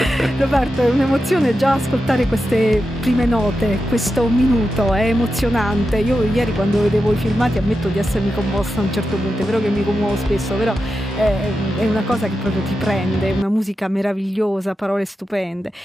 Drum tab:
CC |x-x-x-x-x-x-x-x-|x-x-x-x-x-x-x-x-|x-x-x-x-x-x-x-x-|x-x-x-x-x-x-x-x-|
SD |--------o-------|--------o-------|--------o--o----|--------o-------|
T1 |----------------|----------------|----------------|----------------|
T2 |----------------|----------------|----------------|----------------|
FT |----------------|----------------|----------------|----------------|
BD |o--o---------o--|o--o---------o--|o--o---------o--|o--o---------o--|

CC |x-x-x-x-x-x-----|
SD |--------o---o---|
T1 |-------------o--|
T2 |--------------o-|
FT |---------------o|
BD |o--o------------|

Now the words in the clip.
Roberto, è un'emozione già ascoltare queste prime note, questo minuto, è emozionante. Io ieri quando vedevo i filmati ammetto di essermi commossa a un certo punto, è vero che mi commuovo spesso, però eh, è una cosa che proprio ti prende, è una musica meravigliosa, parole stupende.